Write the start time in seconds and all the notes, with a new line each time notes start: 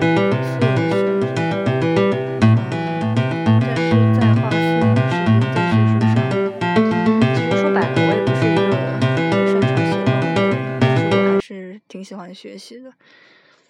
0.02 E3
0.16 G3
0.31 C3
0.61 C3
0.76 E3
0.91 G3
1.21 C3
1.36 E3
1.51 G3
1.66 C3
1.82 E3
1.96 G3
2.12 C3
2.42 A2
2.57 C3
2.72 E3
3.01 A2
3.16 C3
3.31 E3
3.46 A2
3.61 C3
3.76 E3
3.91 A2
4.21 A2
4.36 C3
4.51 E3
4.81 A2
4.96 C3
5.11 F3
5.26 A2
5.41 C3
5.56 F3
5.71 A2
6.01 A2
6.16 C3
6.31 G3
6.61 F3
6.76 A3
6.91 F3
7.06 A3
7.21 C3
7.36 E3
7.51 G3
7.82 C3
7.96 E3
8.11 G3
8.27 C3
8.42 E3
8.56 G3
8.71 C3
9.01 C3
9.17 E3
9.32 G3
9.62 C3
9.77 E3
9.92 G3
10.06 C3
10.22 E3
10.36 G3
10.51 C3
10.81 C3
10.96 E3
11.11 G3